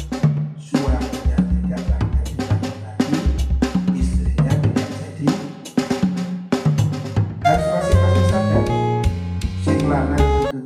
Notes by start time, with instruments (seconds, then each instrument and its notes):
0.12 snare
0.23 mid tom
0.37 mid tom
0.74 snare
0.87 kick
1.00 snare
1.12 snare, hi-hat pedal
1.25 kick
1.38 high tom
1.50 kick
1.64 high tom
1.76 snare
1.88 kick
2.01 floor tom
2.13 kick
2.25 floor tom, hi-hat pedal
2.39 snare
2.50 floor tom
2.62 snare
3.00 snare
3.12 snare
3.25 kick
3.38 kick, hi-hat pedal
3.50 kick
3.62 snare
3.74 high tom
3.88 high tom
4.00 kick
4.13 kick
4.25 kick
4.38 mid tom
4.50 floor tom, hi-hat pedal
4.63 floor tom
4.76 snare
4.90 snare
5.27 snare
5.39 snare
5.65 hi-hat pedal
5.77 snare
5.90 snare
6.02 high tom
6.16 snare
6.52 snare
6.65 mid tom
6.78 floor tom, hi-hat pedal
6.92 snare
7.04 snare
7.16 floor tom
7.30 floor tom
7.41 soprano saxophone F5, floor tom
7.53 upright bass D#2, ride
7.58 soprano saxophone D#5
7.81 soprano saxophone C#5
7.92 upright bass F#2, soprano saxophone C5, hi-hat pedal, ride
8.15 snare, ride
8.28 upright bass G#2, ride
8.32 soprano saxophone C#5
8.53 grand piano F3 A#3 D#4 G#4 C#5, kick
8.66 soprano saxophone G#4, ride
9.04 upright bass F2, hi-hat pedal, ride
9.41 upright bass F#2, ride
9.66 grand piano D#3 G#3 C#4 F#4 C5, snare
9.79 upright bass D#2, ride
10.17 upright bass C#2, soprano saxophone G#4, hi-hat pedal, ride
10.42 soprano saxophone C#5, ride